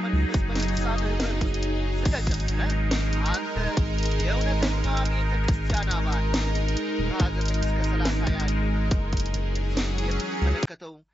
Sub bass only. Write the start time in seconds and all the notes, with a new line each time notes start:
0.12 C#2
0.34 F#1
0.77 F#1
1.41 F#1
2.06 G#1
2.48 G#1
3.55 D#1
3.77 G#1
4.20 G#1
4.84 G#1
5.48 G#1
5.91 G#1
6.98 D#1
7.20 G#1
7.62 G#1
8.27 G#1
8.91 F#1
9.34 F#1
10.41 C#2